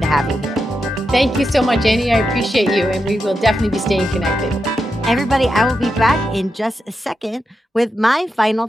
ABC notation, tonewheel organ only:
X:1
M:4/4
L:1/8
Q:1/4=114
K:Am
V:1 name="Tonewheel organ"
[G,B,CE] z [G,B,CD] z [G,B,CE] z [G,B,CDB] d | [G,B,CE] z [G,B,CD] z [G,B,CD] z [G,B,CE] z | [G,B,CD] z [G,B,CE] z [G,B,CE] z [CAe] [G,B,CD] | z8 |]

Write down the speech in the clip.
to have you here. Thank you so much, Annie. I appreciate you, and we will definitely be staying connected. Everybody, I will be back in just a second with my final